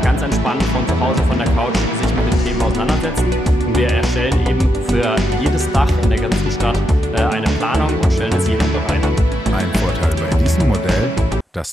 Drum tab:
CC |----------------|x---------------|----------------|----------------|
HH |x-x-x-x-x-x-x-x-|xxxxxxxxxxxxx-xx|xxxxxxxxxxxxx-xx|xxxxxxxxxxxxx-xx|
SD |---oo----o--o---|----o-------o---|----o----o--o---|----o-------o---|
T2 |----------------|-----------o--o-|---------o------|-----------o--o-|
BD |o-------o-o-----|o-------o-------|o-------o-o-----|o-------o-------|

CC |----------------|
HH |xxxxxxxxxxxxx-xx|
SD |----o----o--o---|
T2 |---------o------|
BD |o-----o-o-o---o-|